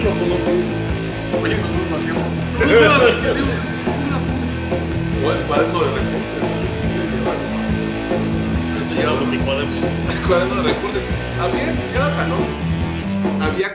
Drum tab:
CC |x-x-x-x-x-x-x-x-|x-x-x-x-x-x-x-x-|x-x-x-x-x-x-x-x-|x-x-x-x-x-x-x-x-|
HH |----------------|----------------|----------------|----------------|
SD |----o-------o---|----o-------o---|----o-------o---|----o-------o---|
BD |o-------o-----o-|o-------o-----o-|o-------o-----o-|o-------o-----o-|

CC |x-x-x-x-x-x-x-x-|x-x-x-x-x-x-x-x-|x-x-x-x-x-x-x-x-|x---------------|
HH |----------------|----------------|----------------|----o---o---o---|
SD |----o-------o---|----o-------o---|----o-------o---|----o-------o---|
BD |o-------o-----o-|o-------o-----o-|o-------o-----o-|o------oo-----o-|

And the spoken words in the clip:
lo conocí. Oye, nosotros lo hacíamos. Nosotros chismógrafo. O el cuaderno de reportes. No sé si ustedes llevan el famoso recuerdo. No llevábamos ni cuaderno nosotros. El cuaderno de reportes. Había en cada salón, había